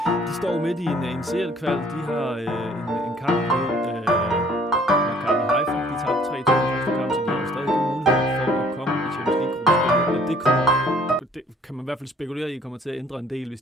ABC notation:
X:1
M:2/4
L:1/16
Q:"Swing 16ths" 1/4=75
K:Bb
V:1 name="Upright piano"
b8- | b6 [Aa]2 | [Bb] [cc']3 [dd'] [Bb]2 [cc'] | [d=bd']2 [ee'] [dd']3 [=Bb]2 |
[cgc']3 [Bb]3 [Aa]2 | [Geg]6 [Bb]2 | [cc'] [dd']3 [ee'] [cc']2 [ee'] |]
V:2 name="Upright piano"
[B,,,B,,]2 [B,DB]2 [F,,,F,,]2 [B,DB]2 | [B,,,B,,]2 [B,DB]2 [F,,,F,,]2 [B,DB]2 | [B,,,B,,]2 [B,DF]2 [F,,,F,,]2 [B,DF]2 | [G,,,G,,]2 [=B,DF]2 [D,,D,]2 [B,DF]2 |
[C,,C,]2 [G,CE]2 [G,,,G,,]2 [G,CE]2 | [C,,C,]2 [G,CE]2 [G,,,G,,]2 [G,CE]2 | [F,,,F,,]2 [F,A,E]2 [C,,C,]2 [F,A,E]2 |]